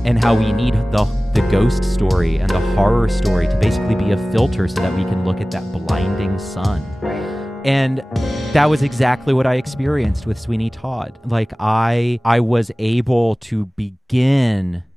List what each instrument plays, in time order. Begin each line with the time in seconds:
Already playing: analog synth bass A#1, grand piano A#3 G#4 C5 C#5
0.22 grand piano A#3 G#4 C5 C#5, cross-stick, closed hi-hat
0.62 analog synth bass G#1
0.98 analog synth bass F1, closed hi-hat
1.35 analog synth bass F#1, grand piano F#3 F4 G#4 A#4 C5, kick, closed hi-hat
2.11 kick, closed hi-hat
2.48 grand piano F#3 F4 G#4 A#4 C5, cross-stick, closed hi-hat
3.08 grand piano C5
3.25 grand piano D#5, closed hi-hat
3.45 grand piano C#5
3.63 grand piano B2 F#3 A#4 D#5, kick, closed hi-hat
4.38 kick, closed hi-hat
4.76 grand piano B2 F#3 A#4 F5, cross-stick, closed hi-hat
5.52 closed hi-hat
5.89 grand piano G#3 F#4 A#4 C5 F5, kick, closed hi-hat
6.65 kick, closed hi-hat
7.02 grand piano G#3 F#4 A#4 C5 F5
8.11 grand piano A#2
8.16 grand piano G#3 C#4, kick, crash
8.23 grand piano C5
9.66 mid tom
9.86 floor tom
10.05 kick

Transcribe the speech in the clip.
and how we need the the ghost story and the horror story to basically be a filter so that we can look at that blinding sun. Right. And that was exactly what I experienced with Sweeney Todd. Like I I was able to begin